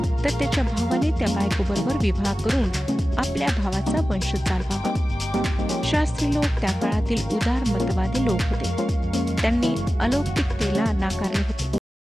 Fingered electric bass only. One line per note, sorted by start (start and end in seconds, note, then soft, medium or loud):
0.00 0.11 A#1 medium
0.18 0.25 A#1 medium
0.28 0.72 A#1 loud
0.78 0.87 F2 medium
1.16 1.71 F2 medium
1.90 2.06 F#1 medium
2.14 2.22 F#1 medium
2.25 2.69 F#1 loud
2.74 2.84 C#2 medium
2.99 3.17 E1 medium
3.23 3.33 E1 medium
3.73 4.04 C2 medium
4.11 4.19 C2 medium
4.22 4.66 C2 medium
4.71 4.81 G1 medium
5.09 5.64 G1 medium
5.83 6.00 A#1 medium
6.08 6.15 A#1 medium
6.18 6.63 A#1 loud
6.68 6.77 F2 medium
6.92 7.10 G#1 medium
7.17 7.27 G#1 medium
7.66 7.98 A#1 medium
8.04 8.12 A#1 medium
8.15 8.59 A#1 loud
8.64 8.74 F2 loud
9.03 9.58 F2 medium
9.77 9.93 F#1 medium
10.01 10.09 F#1 medium
10.12 10.56 F#1 loud
10.61 10.71 C#2 medium
10.86 11.04 E1 medium
11.10 11.20 E1 medium
11.59 11.78 C2 medium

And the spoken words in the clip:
तर त्याच्या भावाने त्या बायकोबरोबर विवाह करून आपल्या भावाचा वंश चालवावा. शास्त्री लोक त्या काळातील उदार मतवादी लोक होते. त्यांनी अलौकिकतेला नाकारले होते.